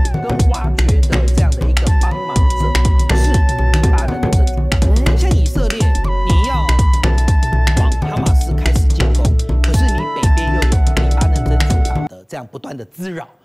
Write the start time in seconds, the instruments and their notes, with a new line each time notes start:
Already playing: analog synth pad B3 F#4 C#5, bansuri A5
0.05 fm bass B1, closed hi-hat
0.14 bansuri F#5, muted conga, high conga
0.29 high conga, low conga
0.39 fm bass B1, kick, closed hi-hat, muted conga
0.54 closed hi-hat
0.64 high conga
0.78 fm bass B1, finger snap, closed hi-hat, muted conga
0.89 kick, closed hi-hat
1.03 closed hi-hat, muted conga
1.12 fm bass B1, finger snap, high conga, low conga
1.28 closed hi-hat, muted conga
1.37 kick, closed hi-hat, mid tom, high conga
1.52 closed hi-hat
1.61 fm bass B1, muted conga, high conga
1.77 finger snap, closed hi-hat
1.87 bansuri A5, kick, closed hi-hat, muted conga
2.01 fm bass B1, closed hi-hat
2.11 bansuri B5, muted conga
2.36 fm bass B1, kick, closed hi-hat, muted conga
2.50 closed hi-hat
2.60 high conga
2.75 fm bass B1, finger snap, closed hi-hat, muted conga
2.85 kick, closed hi-hat
2.99 closed hi-hat, muted conga
3.09 fm bass B1, bansuri A5, finger snap, high conga, low conga
3.24 closed hi-hat, muted conga
3.34 kick, closed hi-hat
3.49 closed hi-hat, mid tom
3.58 fm bass B1, mid tom, muted conga
3.74 finger snap, closed hi-hat, high conga
3.83 kick, closed hi-hat, muted conga, low conga
3.98 fm bass B1, closed hi-hat
4.08 bansuri F#5, muted conga, high conga
4.23 high conga, low conga
4.32 fm bass B1, kick, closed hi-hat, muted conga
4.47 closed hi-hat
4.57 high conga
4.72 fm bass B1, finger snap, kick, closed hi-hat, muted conga
4.82 kick, closed hi-hat, low conga
4.96 closed hi-hat, muted conga
5.06 fm bass B1, finger snap, high conga, low conga
5.21 closed hi-hat, muted conga
5.31 kick, closed hi-hat, mid tom, high conga
5.46 closed hi-hat
5.55 fm bass F#1, muted conga, high conga
5.70 finger snap, closed hi-hat
5.80 bansuri A5, kick, closed hi-hat, muted conga
5.95 fm bass F#1, closed hi-hat
6.04 bansuri B5 D6, muted conga
6.29 fm bass B1, analog synth pad D4 A4 E5, kick, closed hi-hat, muted conga
6.44 closed hi-hat
6.54 high conga
6.69 fm bass B1, finger snap, closed hi-hat, muted conga
6.79 kick, closed hi-hat
6.93 closed hi-hat, muted conga
7.03 fm bass B1, bansuri A5, finger snap, high conga, low conga
7.18 closed hi-hat, muted conga
7.28 kick, closed hi-hat
7.43 closed hi-hat, mid tom
7.52 fm bass B1, mid tom, muted conga
7.67 finger snap, closed hi-hat, high conga
7.77 kick, closed hi-hat, muted conga, low conga
7.92 fm bass B1, closed hi-hat
8.02 bansuri F#5, muted conga, high conga
8.16 high conga, low conga
8.26 fm bass B1, kick, closed hi-hat, muted conga
8.41 closed hi-hat
8.51 high conga
8.65 fm bass B1, finger snap, closed hi-hat, muted conga
8.76 kick, closed hi-hat
8.90 closed hi-hat, muted conga
9.00 fm bass B1, finger snap, high conga, low conga
9.15 closed hi-hat, muted conga
9.25 kick, closed hi-hat, mid tom, high conga
9.39 closed hi-hat
9.49 fm bass B1, muted conga, high conga
9.64 finger snap, closed hi-hat
9.74 bansuri A5, kick, closed hi-hat, muted conga
9.88 fm bass B1, closed hi-hat
9.98 bansuri B5, muted conga
10.23 fm bass B1, bansuri A5, kick, closed hi-hat, muted conga
10.38 closed hi-hat
10.47 high conga
10.62 fm bass B1, finger snap, closed hi-hat, muted conga
10.72 bansuri F#5, kick, closed hi-hat
10.87 closed hi-hat, muted conga
10.96 fm bass B1, bansuri F#5, finger snap, high conga, low conga
11.11 closed hi-hat, muted conga
11.21 kick, closed hi-hat
11.36 closed hi-hat, mid tom
11.46 fm bass B1, mid tom, muted conga
11.60 finger snap, closed hi-hat, high conga
11.70 kick, closed hi-hat, muted conga, low conga
11.85 fm bass B1, closed hi-hat
11.95 muted conga, high conga